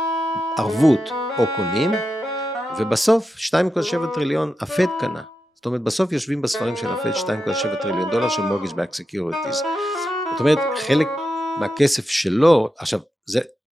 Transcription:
Already playing: E4
0.67 A3
1.09 B3
1.30 C#4
1.92 A3
2.23 C#4
2.54 C4
3.77 G#3
3.89 B3
4.69 D4
4.81 E4
6.54 A3
6.66 A#3
6.84 B3
6.98 C#4
7.17 F#3
7.29 A3
7.49 C#4
7.62 D4
7.79 C#4
7.90 E4
8.08 D4
8.21 D#4
9.32 D#4
9.45 C#4
9.63 E4
9.75 G#4
9.95 F4
10.07 F#4
10.25 E4
10.37 D#4
10.56 C#4
10.68 B3
10.78 A3
10.88 B3
10.99 C#4
11.17 E4

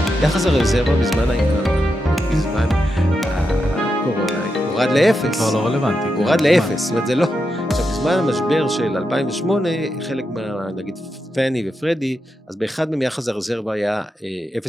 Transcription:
Already playing: C#3 F3 G3 A#3 C#4 D#4 F4, downlifter
0.07 D#3 G4, finger snap, kick
0.21 D#3
0.33 G3 C#4 D#4 F4
0.48 D#2
0.60 G2 G3 G4, kick
0.86 D#2 G3 C#4 D#4 A#4
1.00 A#3 A#4
1.12 C#2, finger snap, kick
1.26 G3 C#4 D#4
1.39 D2 C5
1.65 D#2 G3 C#4 D#4 G4 C#5, kick
2.05 D#2 F3 G3 C#4 D#4 F4
2.18 D#3, finger snap, kick
2.32 D#3
2.44 G3 C#4 D#4
2.58 D#2
2.70 D#2 G3 G4, kick
2.97 F2 G3 C#4 D#4
3.11 A#3 A#4
3.23 C#5, finger snap, kick
3.37 D#2 G3 C#4 D#4
3.49 F#1 A#4
3.63 G1
3.76 C3 F3 G#3 C4 F4 G#4
4.16 F3 G#3 C4 F4
4.29 G#4, finger snap
4.55 G#3 C4 G4 A#4
4.81 G#3 G#4 C5
5.07 G#3 C4 F4
5.21 A#3 A#4
5.33 finger snap
5.47 G#3 C4 F4
5.86 G#3 C4 F4 G#4
6.26 F3 G#3 C4 F4
6.39 finger snap
6.65 G#3 C4 F4
6.92 G#3 G#4
7.18 G#3 C4 F4
7.32 A#3 A#4
7.58 G#3 C4 F4
7.68 C3 F3 G#3 C4 D#4 G#4 D#5, kick, crash
7.72 F4

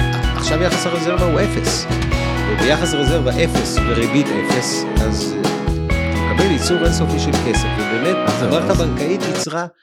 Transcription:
Already playing: B2 E3 E4 F#4
0.00 B2 B3 E4 G#5, kick, closed hi-hat
0.23 B1 B2 E3 B3 E4 F#4 F#5, kick, closed hi-hat
0.46 B1 B3 E4 F#4 E5, closed hi-hat
0.70 B2 E3 B3 E4 F#4 F#5, snare, closed hi-hat
0.92 B3 E4 F#4, closed hi-hat
1.10 D#5
1.16 B1 E3 B3 E4 F#4 E5, kick, closed hi-hat
1.41 B3 E4 F#4, closed hi-hat
1.65 B2 E3 B3 E4 F#4, snare, closed hi-hat
1.88 B1 B3 E4 F#4, snare
2.02 floor tom
2.11 B1 B2 E3 B3 E4 F#4 C#5, kick, crash
2.35 B3 E4 F#4 B4, closed hi-hat
2.58 B2 E3 B3 E4 F#4 G#5, snare, closed hi-hat
2.83 B3 E4 F#4 F#5, closed hi-hat
3.07 B1 E3 B3 E4 F#4, kick, closed hi-hat
3.30 B3 E4 F#4, closed hi-hat
3.54 B2 E3 B3 E4 F#4, snare, closed hi-hat
3.77 C#2 C#3 E3 G#3 B3 C#4 E4 G#4 E5, kick, closed hi-hat
4.00 C#3 E3 B3 E4 G#4 C#5, closed hi-hat
4.24 B3 E4 G#4 B4, closed hi-hat
4.48 C#3 E3 B3 E4 G#4, snare, closed hi-hat
4.72 B3 E4 G#4, closed hi-hat
4.90 A4
4.96 C#2 E3 B3 E4 G#4, kick, closed hi-hat
5.19 B3 E4 G#4, closed hi-hat
5.44 C#3 E3 B3 E4 G#4, snare, closed hi-hat
5.66 D#2 B3 E4 G#4, kick, closed hi-hat
5.90 E2 B2 E3 G#3 B3 E4 G#4 C#5, kick, closed hi-hat
6.13 B3 E4 G#4 B4, closed hi-hat
6.37 E3 B3 E4 G#4 G#5, snare, closed hi-hat
6.60 B3 E4 G#4 F#5, closed hi-hat
6.83 E2 E3 B3 E4 G#4, kick, closed hi-hat
7.08 B3 E4 G#4, closed hi-hat
7.33 E3 B3 E4 G#4, snare, closed hi-hat
7.54 B1 B2 F#3 B3 D#4 F#4 G#5, kick, closed hi-hat
7.59 C#4
7.78 B2 F#3 C#4 D#4 F#4 F#5, closed hi-hat
8.03 C#4 D#4 F#4 D#5, closed hi-hat
8.27 B2 F#3 C#4 D#4 F#4, snare, closed hi-hat
8.50 C#4 D#4 F#4, closed hi-hat
8.73 B1 F#3 C#4 D#4 F#4, kick, closed hi-hat
8.96 C#4 D#4 F#4, closed hi-hat
9.20 B2 F#3 C#4 D#4 F#4, snare
9.34 snare

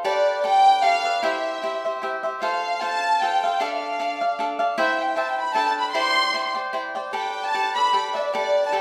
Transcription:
0.04 G4 A4 B4 D5
0.44 G4 A4 B4 D5 G5
0.83 G4 A4 B4 D5 F5
1.04 A4 B4 D5
1.22 E4 G4 C5 E5
1.62 E4 G4 C5 E5
1.85 G4 C5 E5
2.02 E4 G4 C5 E5
2.23 G4 C5 E5
2.42 F4 A4 C5 F5
2.81 F4 A4 C5 F5 A5
3.22 F4 A4 C5 F5 G5
3.44 A4 C5 F5
3.60 D4 A4 D5 F5
3.68 E5
3.75 F5
3.99 D4 A4 D5 F5
4.21 A4 D5 F5
4.39 D4 A4 D5 F5
4.59 A4 D5 F5
4.78 E4 C5 E5 G5
5.01 G5
5.16 E4 C5 E5 G5 A5
5.31 G5
5.41 B5
5.54 D4 A4 B4 G5 A5
5.67 A5
5.80 B5
5.93 E4 C5 D5 G5 C6
6.34 E4 C5 D5 G5
6.54 C5 D5 G5
6.73 E4 C5 D5 G5
6.95 C5 D5 G5
7.13 G4 A4 B4 D5 G5
7.45 A5
7.55 G4 A4 B4 D5
7.75 A4 B4 D5 B5
7.93 G4 A4 B4 D5
8.15 A4 B4 D5 E5
8.25 D5
8.33 G4 A4 B4 D5
8.66 A5
8.72 G4 A4 B4 D5 G5

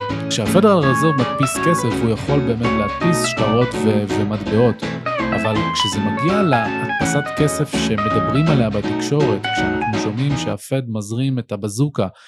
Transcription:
0.09 A2 C#3 E3 A3 C#4 G#4, brush sweep, kick, snare
0.45 G#2 C#3 E3 A3 C#4 G#4, kick, snare, hi-hat pedal
0.81 F#2 C#3 E3 A3 C#4 G#4 C#5, brush sweep, kick, snare
1.18 E2 C#3 E3 A3 C#4 G#4 D5, kick, snare, hi-hat pedal
1.42 E5, snare
1.55 A1 C#3 E3 A3 C#4 F#4 C#5, brush sweep, kick, snare
1.78 B4
1.90 C#2 C#3 E3 A3 C#4 F#4, kick, snare, hi-hat pedal
2.15 snare
2.27 D#2 C#3 E3 A3 C#4 F#4, brush sweep, kick, snare
2.63 C#2 C#3 E3 A3 C#4 F#4 C#5, kick, snare, hi-hat pedal
2.88 snare
3.00 B1 B2 F#3 A3 D#4 F#4 D#5, brush sweep, kick, snare
3.24 E5
3.36 A1 B2 F#3 A3 D#4 F#4 D5, kick, snare, hi-hat pedal
3.61 B4, snare
3.73 F#1 B2 F#3 A3 D#4 F#4, brush sweep, kick, snare
4.09 G#1 B2 F#3 A3 D#4 F#4, kick, snare, hi-hat pedal
4.33 snare
4.45 A1 E3 A3 C4 E4 B4, brush sweep, kick, snare
4.70 muted upright bass stroke
4.82 B1 E3 A3 C4 E4 B4, kick, snare, hi-hat pedal
5.06 D#5, snare
5.18 C2 E3 A3 C4 E4 B4 C5, brush sweep, kick, snare
5.32 E5
5.45 A5
5.55 E2 E3 A3 C4 E4 B4 C6, kick, snare, hi-hat pedal
5.79 B5, snare
5.92 F#2 C#3 E3 A3 C#4 F#4 A5, brush sweep, kick, snare
6.17 C#5
6.28 G#2 C#3 E3 A3 C#4 F#4 E5, kick, snare, hi-hat pedal
6.52 G#5, snare
6.64 A2 C#3 E3 A3 C#4 F#4 A5, brush sweep, kick, snare
6.89 G#5, muted upright bass stroke
7.00 F#2 C#3 E3 A3 C#4 F#4 F#5, kick, snare, hi-hat pedal
7.25 D#5, snare
7.37 E2 C#3 E3 A3 C#4 F#4, brush sweep, kick, snare
7.62 muted upright bass stroke
7.73 D#2 C#3 E3 A3 C#4 F#4, kick, snare, hi-hat pedal
7.98 D#5, snare
8.10 C#2 C#3 E3 A3 C#4 F#4, brush sweep, kick, snare
8.35 E5
8.46 C2 C#3 E3 A3 C#4 F#4, kick, snare, hi-hat pedal
8.71 snare
8.83 B1 B2 F#3 A3 D#4 F#4, brush sweep, kick, snare
9.20 A1 B2 F#3 A3 D#4 F#4, kick, snare, hi-hat pedal
9.44 F#5, snare
9.56 C#2 B2 F#3 A3 D#4 F#4, brush sweep, kick, snare
9.81 G#5
9.93 B1 B2 F#3 A3 D#4 F#4, kick, snare, hi-hat pedal
10.17 snare
10.29 E2 E3 B3 D#4 G#4, brush sweep, kick, snare

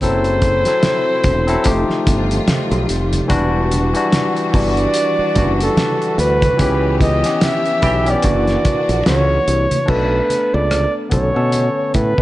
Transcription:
Already playing: A3
0.00 F#1 C3 F#3 C4 E4 A4 C5, kick, closed hi-hat, muted conga
0.24 closed hi-hat
0.42 kick, closed hi-hat, muted conga
0.65 F#3 C4 E4 A4, snare, closed hi-hat
0.83 snare, closed hi-hat, high conga
1.24 E1, kick, closed hi-hat
1.47 F#3 C4 E4 A4, closed hi-hat
1.64 F1 D#3 F3 G3 A3 D#4 F4 G4, kick, closed hi-hat, muted conga
1.90 muted fingered electric bass stroke, snare
2.07 G1, kick, closed hi-hat
2.31 closed hi-hat
2.48 snare, closed hi-hat, high conga
2.71 B1, closed hi-hat
2.89 F1, closed hi-hat
3.13 closed hi-hat, high conga
3.28 E1 E3 G3 D4 F#4, kick, closed hi-hat, muted conga
3.32 D4
3.71 closed hi-hat, muted conga
3.94 E3 G3 D4 F#4, closed hi-hat
4.12 snare, closed hi-hat, high conga
4.37 closed hi-hat
4.51 G1 E3 G3 D4 F#4 D5, kick, open hi-hat
4.77 closed hi-hat
4.94 closed hi-hat
5.19 muted fingered electric bass stroke
5.35 F#1 E3 G3 D4 F#4, kick, closed hi-hat, low conga
5.60 A4, closed hi-hat
5.77 snare, closed hi-hat, high conga
6.02 closed hi-hat
6.18 D2 B4, closed hi-hat
6.42 kick, closed hi-hat, high conga
6.58 C#2 E3 B3 C#4 G4, kick, closed hi-hat, muted conga
6.62 B3 G4
7.01 D#5, kick, closed hi-hat, muted conga
7.23 E3 B3 C#4 G4, snare, closed hi-hat
7.41 E5, snare, closed hi-hat, high conga
7.65 closed hi-hat
7.82 B1 E3 C#4 G4, kick, closed hi-hat
8.05 E3 B3 C#4 G4, closed hi-hat
8.10 D5
8.22 F#1 E3 A#3 D4 F#4, kick, closed hi-hat, muted conga
8.47 snare, closed hi-hat
8.65 muted fingered electric bass stroke, kick, closed hi-hat
8.89 A#1, closed hi-hat
9.06 C#2 C#5, snare, closed hi-hat, high conga
9.48 C2, closed hi-hat
9.71 closed hi-hat, high conga
9.86 B1 A3 B3 D4 A4 B4, kick, crash, muted conga
10.30 closed hi-hat, muted conga
10.54 C#2 D5
10.71 cross-stick, closed hi-hat, high conga
11.09 B1 D3 B3 C#4 A4 C#5, kick, closed hi-hat
11.33 B2 D3 B3 C#4 A4
11.52 closed hi-hat, muted conga
11.94 A2 B4, kick, closed hi-hat
12.18 B2, kick

